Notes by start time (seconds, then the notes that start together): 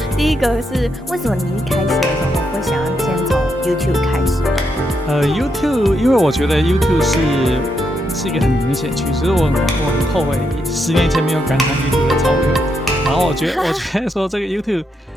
Already playing: F3 A#3 D4 F4 G4 A4
0.11 G1, shaker
0.30 kick, shaker
0.44 shaker
0.62 shaker
0.75 F1 D#3 C4 F4, kick, shaker
0.94 shaker
1.08 shaker
1.25 C2, shaker
1.39 shaker
1.58 shaker
1.71 F1 D5, shaker
1.88 C4 D#4 G4 A4, shaker
2.03 C5, finger snap, shaker
2.21 F1, shaker
2.33 C4 D#4 G4 A5, kick, shaker
2.54 shaker
2.66 F1 A#4, shaker
2.86 shaker
2.99 A4, shaker
3.18 shaker
3.30 F1 C5, kick, shaker
3.50 shaker
3.63 shaker
3.81 C2, shaker
3.94 A4, shaker
4.13 shaker
4.26 F1, shaker
4.44 C4 D#4 G4 D5, shaker
4.58 finger snap, shaker
4.74 F1 C4 D#4 G4, shaker
4.78 A4
4.90 kick, shaker
5.09 shaker
5.22 G1 F4, shaker
5.40 kick, shaker
5.54 F3 A#3 G4 A4, shaker
5.73 shaker
5.86 G1, kick, shaker
6.05 shaker
6.18 shaker
6.36 D2, shaker
6.50 shaker
6.69 shaker
6.82 G1 A#4, shaker
6.99 A#3 D4 F4 A4, shaker
7.13 F4, finger snap, shaker
7.32 G1, shaker
7.43 A#3 D4 F4 A4, kick, shaker
7.64 shaker
7.77 G1 A4, shaker
7.97 shaker
8.09 F4, shaker
8.28 shaker
8.41 G1 G4, kick, shaker
8.61 shaker
8.74 shaker
8.91 D2, shaker
9.06 shaker
9.24 shaker
9.37 G1, shaker
9.54 A#3 D4 F4 C5, shaker
9.69 finger snap, kick, shaker
9.85 G1 A#3 D4 F4 A4, shaker
10.01 kick, shaker
10.20 shaker
10.32 G1, shaker
10.51 kick, shaker
10.65 shaker
10.84 shaker
10.94 F1 D#3 C4 D#4 F4 G4 A4, kick, shaker
11.15 low woodblock, shaker
11.29 shaker
11.47 C2, shaker
11.60 finger snap, low woodblock, shaker
11.79 shaker
11.92 F1 A#4, shaker
12.09 C4 D#4 G4 A4, low woodblock, shaker
12.24 C5, shaker
12.42 F1, shaker
12.54 C4 D#4 G4 A4, kick, low woodblock, shaker
12.75 shaker
12.87 F1 A4, finger snap, shaker
13.06 low woodblock, shaker
13.20 G4, shaker
13.39 shaker